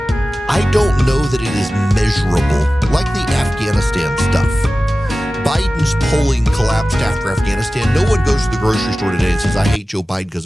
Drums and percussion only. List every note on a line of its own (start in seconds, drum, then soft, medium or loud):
0.09 kick loud
0.09 closed hi-hat medium
0.33 closed hi-hat medium
0.54 closed hi-hat medium
0.54 tambourine soft
0.54 high woodblock medium
0.79 kick loud
0.99 kick loud
0.99 cross-stick loud
0.99 closed hi-hat medium
1.24 closed hi-hat medium
1.45 closed hi-hat medium
1.45 tambourine medium
1.69 closed hi-hat soft
1.91 kick loud
1.91 closed hi-hat loud
2.15 closed hi-hat soft
2.37 closed hi-hat medium
2.37 tambourine soft
2.61 closed hi-hat soft
2.82 kick loud
2.82 cross-stick loud
2.82 closed hi-hat loud
3.06 closed hi-hat soft
3.06 high woodblock medium
3.27 open hi-hat medium
3.27 tambourine medium
3.52 closed hi-hat soft
3.73 kick loud
3.73 closed hi-hat medium
3.98 closed hi-hat medium
4.18 closed hi-hat medium
4.18 tambourine soft
4.18 high woodblock medium
4.44 kick loud
4.64 kick loud
4.64 cross-stick loud
4.64 closed hi-hat medium
4.88 closed hi-hat medium
5.10 closed hi-hat medium
5.10 tambourine medium
5.34 closed hi-hat soft
5.55 kick loud
5.55 closed hi-hat loud
5.79 closed hi-hat medium
6.01 closed hi-hat medium
6.01 tambourine medium
6.25 closed hi-hat soft
6.46 kick loud
6.46 cross-stick loud
6.46 closed hi-hat loud
6.70 closed hi-hat soft
6.70 high woodblock medium
6.91 open hi-hat medium
6.91 tambourine medium
7.16 closed hi-hat soft
7.38 kick loud
7.38 closed hi-hat medium
7.62 closed hi-hat medium
7.82 closed hi-hat medium
7.82 tambourine medium
7.82 high woodblock medium
8.07 kick loud
8.07 closed hi-hat soft
8.28 kick loud
8.28 cross-stick loud
8.28 closed hi-hat loud
8.53 closed hi-hat medium
8.73 closed hi-hat medium
8.73 tambourine medium
8.98 closed hi-hat soft
9.19 kick loud
9.19 snare medium
9.19 closed hi-hat loud
9.44 snare medium
9.44 closed hi-hat medium
9.65 snare medium
9.65 closed hi-hat medium
9.65 tambourine soft